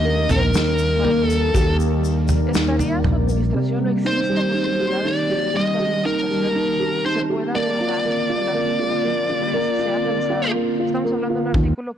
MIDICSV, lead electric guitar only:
0, 0, Header, 1, 2, 480
1, 0, Start_track
1, 0, Key_signature, -2, "major"
1, 0, Tempo, 1000000
1, 1701, Time_signature, 4, 2, 24, 8
1, 5642, End_track
2, 0, Start_track
2, 0, Title_t, "Lead electric guitar"
2, 0, Program_c, 0, 29
2, 0, Note_on_c, 0, 75, 96
2, 148, Note_on_c, 0, 70, 68
2, 155, Note_off_c, 0, 75, 0
2, 599, Note_off_c, 0, 70, 0
2, 599, Note_on_c, 0, 69, 68
2, 845, Note_off_c, 0, 69, 0
2, 1953, Note_on_c, 0, 72, 74
2, 2433, Note_on_c, 0, 74, 76
2, 2441, Note_off_c, 0, 72, 0
2, 2670, Note_off_c, 0, 74, 0
2, 2671, Note_on_c, 0, 75, 95
2, 2890, Note_off_c, 0, 75, 0
2, 2908, Note_on_c, 0, 70, 60
2, 3386, Note_off_c, 0, 70, 0
2, 3388, Note_on_c, 0, 72, 62
2, 3451, Note_off_c, 0, 72, 0
2, 3626, Note_on_c, 0, 74, 76
2, 5044, Note_off_c, 0, 74, 0
2, 5642, End_track
0, 0, End_of_file